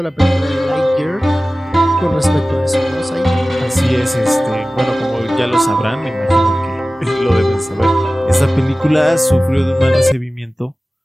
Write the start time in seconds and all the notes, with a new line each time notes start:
0.19 G2 C4, tabla na, tabla ge
0.48 C5
0.71 C5, tabla na
0.81 C3
1.21 D4, tabla na, tabla ge
1.45 C3
1.73 E4, tabla tin, tabla ge
1.98 C5, tabla na
2.07 C2
2.11 tabla ke
2.23 D4, tabla na, tabla ge
2.49 C5, tabla ge
2.69 G2
2.74 C4, tabla na
3.00 C5
3.25 B3, tabla na, tabla ge
3.30 C3
3.50 B3
3.75 C4, tabla tin, tabla ge
3.93 C3
4.02 C5
4.25 D4, tabla na
4.52 C2, tabla na
4.77 C4, tabla na
5.03 tabla na
5.16 G2
5.29 D4, tabla na
5.53 E4
5.78 C3, tabla tin
6.04 C5, tabla na
6.29 E4, tabla na, tabla ge
6.39 C3
6.79 tabla na
7.01 C2
7.07 G4
7.29 G4, tabla na, tabla ge
7.54 tabla te
7.61 G2
7.80 E4, tabla na, tabla ge
8.05 C5, tabla te
8.22 C3
8.29 tabla na, tabla ge
8.34 C4
8.80 C3 C5, tabla na
9.06 C5
9.30 tabla na, tabla ge
9.46 C2
9.56 C5, tabla ge
9.81 C5, tabla tin, tabla ge
9.94 D5
10.06 G2 C5